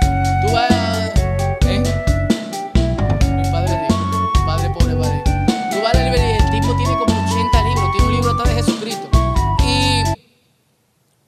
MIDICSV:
0, 0, Header, 1, 5, 480
1, 0, Start_track
1, 0, Tempo, 455581
1, 24, Time_signature, 7, 3, 24, 8
1, 10695, End_track
2, 0, Start_track
2, 0, Title_t, "Flute"
2, 0, Program_c, 0, 73
2, 0, Note_on_c, 0, 78, 91
2, 743, Note_on_c, 0, 76, 82
2, 759, Note_off_c, 0, 78, 0
2, 1228, Note_on_c, 0, 73, 73
2, 1244, Note_off_c, 0, 76, 0
2, 1702, Note_off_c, 0, 73, 0
2, 1708, Note_on_c, 0, 74, 75
2, 1951, Note_on_c, 0, 76, 79
2, 1967, Note_off_c, 0, 74, 0
2, 2666, Note_off_c, 0, 76, 0
2, 3140, Note_on_c, 0, 74, 67
2, 3387, Note_on_c, 0, 78, 75
2, 3403, Note_off_c, 0, 74, 0
2, 3861, Note_on_c, 0, 81, 86
2, 3877, Note_off_c, 0, 78, 0
2, 4111, Note_on_c, 0, 85, 85
2, 4127, Note_off_c, 0, 81, 0
2, 4826, Note_off_c, 0, 85, 0
2, 5298, Note_on_c, 0, 81, 76
2, 5536, Note_on_c, 0, 79, 84
2, 5552, Note_off_c, 0, 81, 0
2, 5772, Note_on_c, 0, 78, 82
2, 5788, Note_off_c, 0, 79, 0
2, 6031, Note_on_c, 0, 76, 81
2, 6047, Note_off_c, 0, 78, 0
2, 6269, Note_on_c, 0, 79, 79
2, 6285, Note_off_c, 0, 76, 0
2, 6494, Note_off_c, 0, 79, 0
2, 6500, Note_on_c, 0, 81, 85
2, 6995, Note_on_c, 0, 83, 88
2, 7011, Note_off_c, 0, 81, 0
2, 7227, Note_on_c, 0, 85, 95
2, 7243, Note_off_c, 0, 83, 0
2, 7464, Note_off_c, 0, 85, 0
2, 7471, Note_on_c, 0, 81, 90
2, 7705, Note_on_c, 0, 83, 105
2, 7721, Note_off_c, 0, 81, 0
2, 8189, Note_on_c, 0, 85, 95
2, 8204, Note_off_c, 0, 83, 0
2, 8665, Note_off_c, 0, 85, 0
2, 8671, Note_on_c, 0, 86, 90
2, 8910, Note_on_c, 0, 74, 75
2, 8926, Note_off_c, 0, 86, 0
2, 9145, Note_off_c, 0, 74, 0
2, 9617, Note_on_c, 0, 85, 91
2, 9849, Note_on_c, 0, 83, 81
2, 9865, Note_off_c, 0, 85, 0
2, 10088, Note_on_c, 0, 81, 87
2, 10104, Note_off_c, 0, 83, 0
2, 10695, Note_off_c, 0, 81, 0
2, 10695, End_track
3, 0, Start_track
3, 0, Title_t, "Clean electric guitar"
3, 0, Program_c, 1, 27
3, 20, Note_on_c, 1, 61, 80
3, 299, Note_off_c, 1, 61, 0
3, 503, Note_on_c, 1, 64, 73
3, 781, Note_off_c, 1, 64, 0
3, 984, Note_on_c, 1, 69, 64
3, 1123, Note_off_c, 1, 69, 0
3, 1225, Note_on_c, 1, 66, 77
3, 1364, Note_off_c, 1, 66, 0
3, 1463, Note_on_c, 1, 67, 73
3, 1602, Note_off_c, 1, 67, 0
3, 1708, Note_on_c, 1, 59, 80
3, 1985, Note_off_c, 1, 59, 0
3, 2184, Note_on_c, 1, 62, 69
3, 2462, Note_off_c, 1, 62, 0
3, 2660, Note_on_c, 1, 67, 64
3, 2799, Note_off_c, 1, 67, 0
3, 2905, Note_on_c, 1, 64, 77
3, 3043, Note_off_c, 1, 64, 0
3, 3136, Note_on_c, 1, 66, 73
3, 3277, Note_off_c, 1, 66, 0
3, 3375, Note_on_c, 1, 61, 83
3, 3655, Note_off_c, 1, 61, 0
3, 3857, Note_on_c, 1, 64, 71
3, 4136, Note_off_c, 1, 64, 0
3, 4339, Note_on_c, 1, 69, 63
3, 4479, Note_off_c, 1, 69, 0
3, 4581, Note_on_c, 1, 66, 77
3, 4720, Note_off_c, 1, 66, 0
3, 4821, Note_on_c, 1, 67, 70
3, 4960, Note_off_c, 1, 67, 0
3, 5064, Note_on_c, 1, 59, 78
3, 5341, Note_off_c, 1, 59, 0
3, 5542, Note_on_c, 1, 62, 68
3, 5820, Note_off_c, 1, 62, 0
3, 6013, Note_on_c, 1, 67, 66
3, 6154, Note_off_c, 1, 67, 0
3, 6256, Note_on_c, 1, 64, 83
3, 6397, Note_off_c, 1, 64, 0
3, 6500, Note_on_c, 1, 66, 76
3, 6639, Note_off_c, 1, 66, 0
3, 6742, Note_on_c, 1, 61, 85
3, 7020, Note_off_c, 1, 61, 0
3, 7215, Note_on_c, 1, 64, 74
3, 7495, Note_off_c, 1, 64, 0
3, 7695, Note_on_c, 1, 69, 70
3, 7836, Note_off_c, 1, 69, 0
3, 7941, Note_on_c, 1, 66, 81
3, 8080, Note_off_c, 1, 66, 0
3, 8170, Note_on_c, 1, 67, 75
3, 8313, Note_off_c, 1, 67, 0
3, 8415, Note_on_c, 1, 59, 78
3, 8695, Note_off_c, 1, 59, 0
3, 8894, Note_on_c, 1, 62, 70
3, 9175, Note_off_c, 1, 62, 0
3, 9376, Note_on_c, 1, 67, 66
3, 9517, Note_off_c, 1, 67, 0
3, 9615, Note_on_c, 1, 64, 79
3, 9756, Note_off_c, 1, 64, 0
3, 9854, Note_on_c, 1, 66, 72
3, 9995, Note_off_c, 1, 66, 0
3, 10100, Note_on_c, 1, 61, 86
3, 10379, Note_off_c, 1, 61, 0
3, 10579, Note_on_c, 1, 64, 71
3, 10695, Note_off_c, 1, 64, 0
3, 10695, End_track
4, 0, Start_track
4, 0, Title_t, "Fretless electric bass"
4, 0, Program_c, 2, 35
4, 20, Note_on_c, 2, 30, 80
4, 565, Note_off_c, 2, 30, 0
4, 745, Note_on_c, 2, 42, 90
4, 1107, Note_off_c, 2, 42, 0
4, 1218, Note_on_c, 2, 30, 84
4, 1582, Note_off_c, 2, 30, 0
4, 1699, Note_on_c, 2, 30, 94
4, 2062, Note_off_c, 2, 30, 0
4, 2180, Note_on_c, 2, 30, 75
4, 2362, Note_off_c, 2, 30, 0
4, 2899, Note_on_c, 2, 35, 86
4, 3081, Note_off_c, 2, 35, 0
4, 3143, Note_on_c, 2, 31, 85
4, 3324, Note_off_c, 2, 31, 0
4, 3380, Note_on_c, 2, 30, 81
4, 3924, Note_off_c, 2, 30, 0
4, 4101, Note_on_c, 2, 42, 86
4, 4463, Note_off_c, 2, 42, 0
4, 4581, Note_on_c, 2, 30, 79
4, 4943, Note_off_c, 2, 30, 0
4, 5057, Note_on_c, 2, 30, 88
4, 5421, Note_off_c, 2, 30, 0
4, 5541, Note_on_c, 2, 30, 79
4, 5722, Note_off_c, 2, 30, 0
4, 6255, Note_on_c, 2, 35, 92
4, 6438, Note_off_c, 2, 35, 0
4, 6496, Note_on_c, 2, 31, 93
4, 6679, Note_off_c, 2, 31, 0
4, 6737, Note_on_c, 2, 30, 90
4, 7282, Note_off_c, 2, 30, 0
4, 7453, Note_on_c, 2, 42, 93
4, 7819, Note_off_c, 2, 42, 0
4, 7937, Note_on_c, 2, 30, 86
4, 8301, Note_off_c, 2, 30, 0
4, 8418, Note_on_c, 2, 30, 95
4, 8782, Note_off_c, 2, 30, 0
4, 8902, Note_on_c, 2, 30, 83
4, 9083, Note_off_c, 2, 30, 0
4, 9623, Note_on_c, 2, 35, 91
4, 9804, Note_off_c, 2, 35, 0
4, 9866, Note_on_c, 2, 31, 82
4, 10046, Note_off_c, 2, 31, 0
4, 10103, Note_on_c, 2, 30, 83
4, 10646, Note_off_c, 2, 30, 0
4, 10695, End_track
5, 0, Start_track
5, 0, Title_t, "Drums"
5, 14, Note_on_c, 9, 42, 77
5, 19, Note_on_c, 9, 36, 94
5, 120, Note_off_c, 9, 42, 0
5, 124, Note_off_c, 9, 36, 0
5, 256, Note_on_c, 9, 42, 57
5, 362, Note_off_c, 9, 42, 0
5, 499, Note_on_c, 9, 42, 58
5, 604, Note_off_c, 9, 42, 0
5, 736, Note_on_c, 9, 38, 100
5, 736, Note_on_c, 9, 42, 75
5, 842, Note_off_c, 9, 38, 0
5, 842, Note_off_c, 9, 42, 0
5, 982, Note_on_c, 9, 42, 61
5, 1088, Note_off_c, 9, 42, 0
5, 1220, Note_on_c, 9, 42, 75
5, 1221, Note_on_c, 9, 36, 89
5, 1325, Note_off_c, 9, 42, 0
5, 1327, Note_off_c, 9, 36, 0
5, 1461, Note_on_c, 9, 42, 58
5, 1567, Note_off_c, 9, 42, 0
5, 1702, Note_on_c, 9, 36, 90
5, 1702, Note_on_c, 9, 42, 73
5, 1807, Note_off_c, 9, 42, 0
5, 1808, Note_off_c, 9, 36, 0
5, 1942, Note_on_c, 9, 38, 31
5, 1942, Note_on_c, 9, 42, 58
5, 2047, Note_off_c, 9, 38, 0
5, 2047, Note_off_c, 9, 42, 0
5, 2183, Note_on_c, 9, 36, 60
5, 2184, Note_on_c, 9, 42, 53
5, 2289, Note_off_c, 9, 36, 0
5, 2290, Note_off_c, 9, 42, 0
5, 2421, Note_on_c, 9, 38, 99
5, 2421, Note_on_c, 9, 42, 69
5, 2526, Note_off_c, 9, 38, 0
5, 2526, Note_off_c, 9, 42, 0
5, 2661, Note_on_c, 9, 42, 58
5, 2766, Note_off_c, 9, 42, 0
5, 2900, Note_on_c, 9, 38, 52
5, 2902, Note_on_c, 9, 36, 95
5, 3005, Note_off_c, 9, 38, 0
5, 3007, Note_off_c, 9, 36, 0
5, 3143, Note_on_c, 9, 45, 80
5, 3249, Note_off_c, 9, 45, 0
5, 3262, Note_on_c, 9, 43, 79
5, 3367, Note_off_c, 9, 43, 0
5, 3379, Note_on_c, 9, 42, 71
5, 3383, Note_on_c, 9, 36, 95
5, 3485, Note_off_c, 9, 42, 0
5, 3488, Note_off_c, 9, 36, 0
5, 3622, Note_on_c, 9, 42, 56
5, 3727, Note_off_c, 9, 42, 0
5, 3863, Note_on_c, 9, 42, 52
5, 3969, Note_off_c, 9, 42, 0
5, 4102, Note_on_c, 9, 38, 92
5, 4102, Note_on_c, 9, 42, 76
5, 4207, Note_off_c, 9, 38, 0
5, 4207, Note_off_c, 9, 42, 0
5, 4343, Note_on_c, 9, 42, 59
5, 4449, Note_off_c, 9, 42, 0
5, 4579, Note_on_c, 9, 42, 78
5, 4581, Note_on_c, 9, 36, 95
5, 4685, Note_off_c, 9, 42, 0
5, 4686, Note_off_c, 9, 36, 0
5, 4821, Note_on_c, 9, 42, 60
5, 4927, Note_off_c, 9, 42, 0
5, 5059, Note_on_c, 9, 42, 79
5, 5060, Note_on_c, 9, 36, 102
5, 5164, Note_off_c, 9, 42, 0
5, 5165, Note_off_c, 9, 36, 0
5, 5301, Note_on_c, 9, 42, 58
5, 5406, Note_off_c, 9, 42, 0
5, 5540, Note_on_c, 9, 36, 64
5, 5540, Note_on_c, 9, 42, 61
5, 5645, Note_off_c, 9, 36, 0
5, 5645, Note_off_c, 9, 42, 0
5, 5773, Note_on_c, 9, 38, 100
5, 5773, Note_on_c, 9, 42, 73
5, 5879, Note_off_c, 9, 38, 0
5, 5879, Note_off_c, 9, 42, 0
5, 6016, Note_on_c, 9, 38, 32
5, 6016, Note_on_c, 9, 42, 62
5, 6121, Note_off_c, 9, 38, 0
5, 6121, Note_off_c, 9, 42, 0
5, 6254, Note_on_c, 9, 38, 32
5, 6254, Note_on_c, 9, 42, 81
5, 6259, Note_on_c, 9, 36, 97
5, 6359, Note_off_c, 9, 38, 0
5, 6359, Note_off_c, 9, 42, 0
5, 6364, Note_off_c, 9, 36, 0
5, 6497, Note_on_c, 9, 42, 58
5, 6499, Note_on_c, 9, 36, 62
5, 6603, Note_off_c, 9, 42, 0
5, 6605, Note_off_c, 9, 36, 0
5, 6733, Note_on_c, 9, 42, 70
5, 6738, Note_on_c, 9, 36, 97
5, 6838, Note_off_c, 9, 42, 0
5, 6843, Note_off_c, 9, 36, 0
5, 6975, Note_on_c, 9, 38, 31
5, 6975, Note_on_c, 9, 42, 58
5, 7080, Note_off_c, 9, 38, 0
5, 7080, Note_off_c, 9, 42, 0
5, 7214, Note_on_c, 9, 42, 53
5, 7320, Note_off_c, 9, 42, 0
5, 7457, Note_on_c, 9, 38, 94
5, 7457, Note_on_c, 9, 42, 72
5, 7562, Note_off_c, 9, 38, 0
5, 7562, Note_off_c, 9, 42, 0
5, 7697, Note_on_c, 9, 42, 57
5, 7803, Note_off_c, 9, 42, 0
5, 7934, Note_on_c, 9, 42, 73
5, 7938, Note_on_c, 9, 36, 99
5, 8039, Note_off_c, 9, 42, 0
5, 8043, Note_off_c, 9, 36, 0
5, 8176, Note_on_c, 9, 42, 58
5, 8282, Note_off_c, 9, 42, 0
5, 8416, Note_on_c, 9, 42, 75
5, 8418, Note_on_c, 9, 36, 92
5, 8522, Note_off_c, 9, 42, 0
5, 8524, Note_off_c, 9, 36, 0
5, 8661, Note_on_c, 9, 42, 59
5, 8767, Note_off_c, 9, 42, 0
5, 8901, Note_on_c, 9, 36, 62
5, 8906, Note_on_c, 9, 42, 61
5, 9007, Note_off_c, 9, 36, 0
5, 9011, Note_off_c, 9, 42, 0
5, 9142, Note_on_c, 9, 38, 91
5, 9142, Note_on_c, 9, 42, 75
5, 9247, Note_off_c, 9, 38, 0
5, 9247, Note_off_c, 9, 42, 0
5, 9385, Note_on_c, 9, 42, 65
5, 9491, Note_off_c, 9, 42, 0
5, 9624, Note_on_c, 9, 36, 96
5, 9626, Note_on_c, 9, 38, 33
5, 9626, Note_on_c, 9, 42, 82
5, 9729, Note_off_c, 9, 36, 0
5, 9731, Note_off_c, 9, 38, 0
5, 9731, Note_off_c, 9, 42, 0
5, 9864, Note_on_c, 9, 36, 66
5, 9867, Note_on_c, 9, 42, 61
5, 9970, Note_off_c, 9, 36, 0
5, 9973, Note_off_c, 9, 42, 0
5, 10104, Note_on_c, 9, 36, 98
5, 10106, Note_on_c, 9, 42, 80
5, 10209, Note_off_c, 9, 36, 0
5, 10211, Note_off_c, 9, 42, 0
5, 10343, Note_on_c, 9, 42, 59
5, 10448, Note_off_c, 9, 42, 0
5, 10588, Note_on_c, 9, 42, 58
5, 10694, Note_off_c, 9, 42, 0
5, 10695, End_track
0, 0, End_of_file